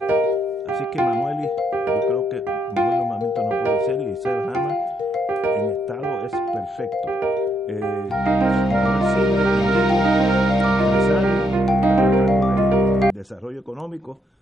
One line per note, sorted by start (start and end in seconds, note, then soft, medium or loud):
0.00 0.14 G4 medium
0.09 0.29 A#4 medium
0.09 0.29 D#5 medium
0.24 0.43 G4 medium
0.69 0.88 G4 medium
0.69 0.88 F5 medium
0.98 1.18 F4 medium
0.98 1.18 F5 medium
0.98 1.18 G5 medium
1.13 1.33 F5 medium
1.43 1.62 A#4 medium
1.58 1.77 C5 medium
1.58 1.77 F5 medium
1.73 1.92 G4 medium
1.87 2.07 A#4 medium
1.87 2.07 D#5 medium
2.02 2.22 G4 medium
2.47 2.66 G4 medium
2.47 2.66 F5 medium
2.76 2.96 F4 medium
2.76 2.96 F5 medium
2.76 2.96 G5 medium
2.92 3.11 F5 medium
3.21 3.40 A#4 medium
3.36 3.55 C5 medium
3.36 3.55 F5 medium
3.51 3.70 G4 medium
3.65 3.85 A#4 medium
3.65 3.85 D#5 medium
3.81 4.00 G4 medium
4.25 4.45 G4 medium
4.25 4.44 F5 medium
4.55 4.74 F4 medium
4.55 4.74 F5 medium
4.55 4.74 G5 medium
4.70 4.89 F5 medium
5.00 5.19 A#4 medium
5.14 5.34 C5 medium
5.14 5.34 F5 medium
5.29 5.48 G4 medium
5.44 5.63 A#4 medium
5.44 5.63 D#5 medium
5.59 5.78 G4 medium
6.03 6.23 G4 medium
6.03 6.23 F5 medium
6.33 6.52 F4 medium
6.33 6.53 F5 medium
6.33 6.52 G5 medium
6.48 6.67 F5 medium
6.78 6.97 A#4 medium
6.92 7.12 C5 medium
6.92 7.12 F5 medium
7.07 7.27 G4 medium
7.22 7.42 A#4 medium
7.22 7.42 D#5 medium
7.37 7.56 G4 medium
7.82 8.01 G4 medium
7.82 8.01 F5 soft
8.11 13.10 C2 medium
8.11 11.49 D#4 medium
8.11 11.49 A#4 medium
8.11 8.33 A#4 soft
8.11 8.31 F5 medium
8.11 8.31 G5 medium
8.26 8.46 D#4 medium
8.26 8.45 F5 medium
8.41 8.60 C4 medium
8.41 8.64 A#4 soft
8.41 8.60 G5 medium
8.56 8.75 C5 medium
8.71 8.95 A#4 medium
8.71 8.90 D5 medium
8.71 8.90 F5 medium
8.85 9.05 D6 medium
9.01 9.20 F4 medium
9.01 9.20 D#5 medium
9.05 9.26 A#4 medium
9.16 9.35 G4 medium
9.16 9.35 A#4 medium
9.31 9.50 D5 medium
9.36 9.57 A#4 medium
9.45 9.64 G4 medium
9.60 9.79 F5 medium
9.66 9.88 A#4 medium
9.75 9.94 F4 medium
9.75 9.94 A#4 medium
9.89 10.09 F5 medium
9.89 10.09 G5 medium
9.98 10.19 A#4 medium
10.04 10.24 D#4 medium
10.04 10.24 F5 medium
10.19 10.39 C4 medium
10.19 10.39 G5 medium
10.29 10.51 A#4 medium
10.34 10.53 C5 medium
10.49 10.69 D5 medium
10.49 10.68 F5 medium
10.60 10.82 A#4 medium
10.60 10.83 D6 medium
10.79 10.98 F4 medium
10.79 10.98 D#5 medium
10.91 11.13 G4 medium
10.91 11.13 A#4 soft
10.91 11.13 A#4 medium
11.08 11.28 D5 medium
11.22 11.43 G4 medium
11.22 11.44 A#4 soft
11.38 11.57 F5 medium
11.53 11.72 F4 medium
11.53 11.72 A#4 medium
11.68 11.87 F5 medium
11.68 11.87 G5 medium
11.83 12.02 D#4 medium
11.83 12.02 F5 medium
11.98 12.17 C4 medium
11.98 12.17 G4 medium
11.98 12.17 G5 medium
12.12 12.32 A#4 medium
12.12 12.32 C5 medium
12.28 12.47 D5 medium
12.28 12.47 F5 medium
12.42 12.62 D6 medium
12.57 12.76 F4 medium
12.57 12.77 D#5 medium
12.72 12.91 G4 medium
12.72 12.91 A#4 medium
12.87 13.06 D5 medium
13.02 13.10 G4 medium
13.02 13.10 F5 medium